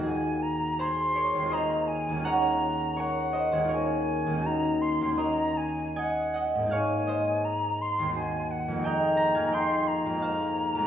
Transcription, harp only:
0.00 1.33 D#2 soft
0.00 1.37 A#3 soft
0.00 2.30 D#4 soft
0.00 1.44 F4 soft
0.00 3.89 F#4 soft
0.00 0.79 G#4 soft
0.00 1.15 A#4 soft
0.00 1.50 D#5 soft
0.79 1.48 G#4 soft
0.79 1.41 C5 medium
1.16 2.97 A#4 soft
1.16 1.55 C#5 medium
1.35 2.08 D#2 soft
1.35 2.11 A#3 soft
1.42 2.23 C4 soft
1.42 2.17 F4 soft
1.49 2.22 G#4 soft
1.49 2.28 C5 medium
1.49 2.28 D#5 medium
2.09 3.51 D#2 soft
2.09 3.56 A#3 soft
2.16 3.59 C#4 soft
2.16 3.63 F4 soft
2.23 3.52 G#4 soft
2.23 2.96 C#5 medium
2.23 6.15 F#5 medium
2.97 3.69 A#4 medium
2.97 3.68 C#5 medium
3.33 3.50 C5 soft
3.33 3.65 D#5 medium
3.52 4.25 D#2 soft
3.52 3.66 G#4 soft
3.52 3.84 C5 medium
3.57 4.28 A#3 soft
3.57 4.32 C#4 soft
3.64 4.44 F4 soft
3.64 4.46 G#4 soft
3.69 5.18 A#4 medium
3.69 6.71 C#5 medium
4.26 5.00 D#2 soft
4.26 5.04 A#3 soft
4.33 5.07 C#4 soft
4.33 5.11 D#4 soft
4.41 5.14 F#4 soft
5.01 6.66 D#2 soft
5.01 6.57 A#3 soft
5.09 6.70 C#4 soft
5.09 6.64 D#4 soft
5.15 6.73 F#4 soft
5.15 9.09 A#4 soft
5.15 5.95 D#5 medium
5.96 6.34 D#5 medium
5.96 6.60 G#5 medium
6.34 7.06 D#5 soft
6.34 6.74 F#5 medium
6.55 8.09 G#2 soft
6.55 8.01 A#3 soft
6.62 8.05 C4 soft
6.62 8.08 D#4 soft
6.69 8.16 G#4 soft
6.69 8.18 C#5 medium
6.69 7.33 F5 medium
7.07 10.22 C5 medium
7.07 8.84 D#5 medium
7.99 8.79 D#2 soft
7.99 8.70 A#3 soft
8.06 8.74 C4 soft
8.06 8.78 D#4 soft
8.13 8.86 F#4 soft
8.68 9.35 F2 soft
8.68 9.39 A#3 soft
8.76 9.42 C4 soft
8.76 9.46 D#4 soft
8.82 9.49 G#4 soft
8.82 9.52 D#5 medium
8.82 9.17 G5 medium
9.17 9.51 G5 medium
9.17 10.86 A#5 medium
9.35 10.05 F2 soft
9.35 10.21 F5 medium
9.35 9.65 G#5 medium
9.40 10.09 A#3 soft
9.40 10.12 C4 soft
9.47 10.16 D#4 soft
9.47 10.19 G#4 soft
9.52 10.86 D#5 soft
9.52 10.86 G5 medium
10.06 10.74 F2 soft
10.10 10.86 A#3 soft
10.10 10.86 C4 soft
10.17 10.84 D#4 soft
10.17 10.86 G#4 soft
10.22 10.86 C5 medium
10.22 10.86 F5 medium
10.75 10.86 F2 medium
10.75 10.86 G#3 soft
10.82 10.86 B3 soft

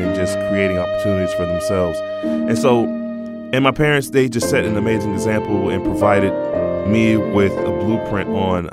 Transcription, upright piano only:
0.03 4.38 G2 soft
2.23 4.38 A#3 soft
2.23 4.38 D#4 soft
2.23 4.38 D#5 soft
4.42 6.50 F2 soft
4.42 5.97 C5 medium
4.78 5.34 C3 soft
5.13 5.70 A3 soft
5.49 6.05 F4 soft
5.84 6.40 D#4 soft
6.01 6.50 D5 medium
6.19 6.75 C4 soft
6.53 8.57 F2 soft
6.53 7.53 D#5 medium
6.88 7.43 C3 soft
7.23 7.78 A3 soft
7.57 8.13 F4 soft
7.57 8.57 C5 medium
7.91 8.47 D#5 soft
8.26 8.58 A3 soft

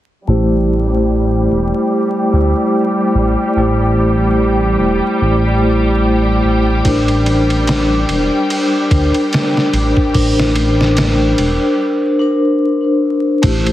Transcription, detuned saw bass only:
0.28 1.48 A1 medium
1.52 1.72 E1 medium
2.33 2.54 D2 medium
3.15 3.36 A1 medium
3.56 4.76 A1 medium
4.79 5.00 E1 medium
5.22 6.41 A1 loud
6.45 6.81 A1 medium
6.85 8.05 A1 medium
8.09 8.29 E1 medium
8.91 9.12 D2 medium
9.73 9.94 A1 medium
10.15 11.34 A1 loud
11.38 11.58 E1 medium
13.43 13.72 A1 medium

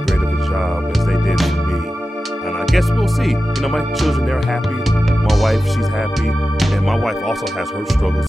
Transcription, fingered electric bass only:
0.09 0.91 D2 medium
0.95 1.35 A1 medium
1.38 1.78 D2 medium
2.69 3.95 A1 medium
4.00 4.39 D2 medium
4.86 5.26 A1 medium
5.30 6.13 G1 medium
6.17 6.56 D2 medium
6.59 7.00 G1 medium
7.90 8.27 D2 medium

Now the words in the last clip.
great of a job as they did for me. And I guess we'll see. You know, my children, they're happy. My wife, she's happy. And my wife also has her struggles